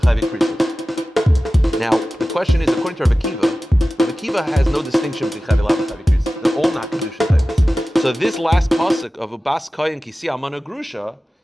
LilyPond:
\new DrumStaff \with { instrumentName = "Drums" } \drummode { \time 4/4 \tempo 4 = 159 <hh bd>8 <hh sn>8 <hh sn>8 <hh sn>16 hh16 hh16 sn16 hh8 <hh sn>16 bd16 hh16 sn16 | <hh bd>16 sn16 <hh sn>16 hh16 <hh sn>16 hh16 hh16 sn16 hh8 <hh bd>8 <hh sn>16 sn16 hh8 | <hh bd>8 <hh sn>8 <hh sn>8 hh16 bd16 <hh sn>16 hh16 <hh sn>16 hh16 hh16 sn16 hh16 sn16 | <hh bd>16 sn16 <hh sn>16 hh16 <hh sn>16 hh16 hh16 sn16 hh8 <hh bd>8 <hh sn>16 sn16 hh8 |
<hh bd>8 <hh sn>8 <hh sn>8 <hh sn>16 hh16 hh16 sn16 hh8 <hh sn>16 bd16 hh16 sn16 | <hh bd>16 sn16 <hh sn>16 hh16 <hh sn>16 hh16 hh16 sn16 hh8 <hh bd>8 <hh sn>16 sn16 <hh sn>16 hh16 | }